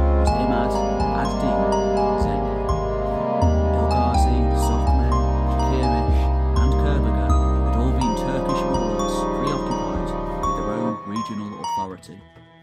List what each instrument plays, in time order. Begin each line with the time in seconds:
Already playing: 808-style bass C#2, harmonium C#3 G#3 C4 F4
0.27 808-style bass G#1, harmonium C3 G3 A#3, synth bell G#5
0.75 synth bell A#5
1.00 808-style bass G#1, synth bell G#5
1.25 synth bell C6
1.72 synth bell A#5
1.97 synth bell G#5
2.21 808-style bass G#1
2.69 808-style bass G#1, synth bell C6
3.42 808-style bass D#2, synth bell A#5
3.91 synth bell G#5
4.14 808-style bass C2, harmonium D#4, synth bell G5
4.62 synth bell A#5
4.87 808-style bass C2, synth bell G#5
5.12 synth bell C6
5.59 synth bell A#5
5.83 synth bell G#5
6.08 808-style bass C2
6.56 808-style bass C2, synth bell C6
7.29 808-style bass C2, synth bell D#6
8.01 808-style bass D#1, harmonium C#3 F3 D#4, synth bell A#5
8.49 synth bell C6
8.74 808-style bass D#1, synth bell A#5
8.99 synth bell C#6
9.47 synth bell C6
9.71 synth bell A#5
9.95 808-style bass D#1
10.43 808-style bass D#1, synth bell C#6
11.16 synth bell C6
11.64 synth bell A#5